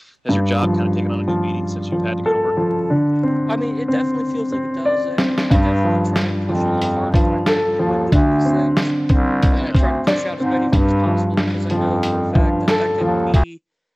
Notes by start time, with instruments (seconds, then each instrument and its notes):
0.29 grand piano G2
0.62 grand piano F3
1.27 grand piano F3
1.92 grand piano F3
2.26 grand piano A4
2.57 grand piano F3
2.90 grand piano D3
3.23 grand piano C4
3.88 grand piano C4
4.52 grand piano C4
4.86 grand piano D5
5.18 grand piano C4, snare
5.38 snare
5.51 grand piano G2, bass clarinet G2, kick, closed hi-hat
5.84 grand piano F3
6.16 snare, closed hi-hat
6.49 bass clarinet F2, grand piano F3
6.82 closed hi-hat
7.14 bass clarinet G2, grand piano F3, kick, closed hi-hat
7.46 grand piano A4, snare, closed hi-hat
7.79 bass clarinet D#2, grand piano F3
8.12 bass clarinet D2, grand piano D3, kick, closed hi-hat
8.45 grand piano C4
8.77 snare, closed hi-hat
9.09 bass clarinet C2, grand piano C4, kick, closed hi-hat
9.42 kick, closed hi-hat
9.74 bass clarinet D2, grand piano C4, kick, closed hi-hat
10.07 grand piano D5, snare, closed hi-hat
10.40 bass clarinet G#2, grand piano C4
10.72 grand piano G2, bass clarinet G2, kick, closed hi-hat
11.06 grand piano F3
11.38 snare, closed hi-hat
11.70 bass clarinet F2, grand piano F3, closed hi-hat
12.03 closed hi-hat
12.35 bass clarinet G2, grand piano F3, kick
12.68 grand piano A4, snare, closed hi-hat
13.00 bass clarinet D#2, grand piano F3
13.34 bass clarinet D2, kick, closed hi-hat